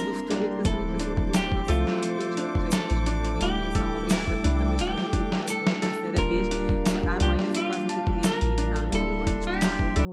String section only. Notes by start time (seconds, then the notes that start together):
Already playing: A#3 E5 C6
0.65 C5 D6
3.41 A4 G5
6.16 G4 F5
8.93 E5 C6